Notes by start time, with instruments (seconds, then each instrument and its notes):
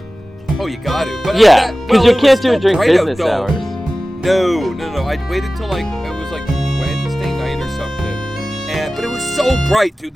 Already playing: upright bass G2, steel-string acoustic guitar D#3 C4 D#4 G4
0.48 upright bass C2, steel-string acoustic guitar C3 G3 C4 E4 G4, cajon bass
0.85 upright bass C2, steel-string acoustic guitar C4 E4 G4, fiddle C5, cajon bass
1.24 steel-string acoustic guitar C3 G3 C4 E4 G4, cajon slap
1.61 steel-string acoustic guitar E4 G4, fiddle A#4, cajon slap
1.65 steel-string acoustic guitar C4
1.97 upright bass G2, steel-string acoustic guitar G3, fiddle C5, cajon bass, cajon slap
2.01 steel-string acoustic guitar C4 E4 G4
2.37 steel-string acoustic guitar C4 E4 G4, cajon slap
2.74 steel-string acoustic guitar C3 G3 C4 E4 G4, cajon slap
3.31 cajon slap
3.47 steel-string acoustic guitar F2 C3 F3 G#3 C4 F4, upright bass F2, cajon bass
3.86 upright bass F2, steel-string acoustic guitar F3 G#3 C4 F4, cajon bass
4.23 steel-string acoustic guitar F2 C3 F3 G#3 C4 F4, cajon slap
4.61 steel-string acoustic guitar F3 G#3 C4 F4, fiddle A#4, cajon slap
4.80 fiddle G#4
4.97 upright bass C2, steel-string acoustic guitar F3 G#3 C4 F4, cajon bass, cajon slap
5.17 fiddle G4
5.34 steel-string acoustic guitar F3 G#3 C4 F4, cajon slap
5.54 fiddle F4
5.72 steel-string acoustic guitar F2 C3 F3 G#3 C4 F4, fiddle G#4, cajon slap
5.92 fiddle A#4
6.10 fiddle C5
6.29 cajon slap
6.47 upright bass C#2, steel-string acoustic guitar C#3 F3 G#3 C#4 F4, fiddle C#5, cajon bass
6.85 steel-string acoustic guitar G#3 C#4 F4, cajon bass
7.05 fiddle A#4
7.23 steel-string acoustic guitar C#3 F3 G#3 C#4 F4, cajon slap
7.60 steel-string acoustic guitar G#3 C#4 F4, fiddle C5, cajon slap
7.97 upright bass G#1, steel-string acoustic guitar F3 G#3 C#4 F4, cajon bass, cajon slap
8.36 steel-string acoustic guitar G#3 C#4 F4, fiddle C#5, cajon slap
8.73 steel-string acoustic guitar C#3 F3 G#3 C#4 F4, fiddle D#5, cajon slap
8.95 fiddle F5
9.49 upright bass C#2, steel-string acoustic guitar C#3 F3 G#3 C#4 F4, cajon bass, cajon slap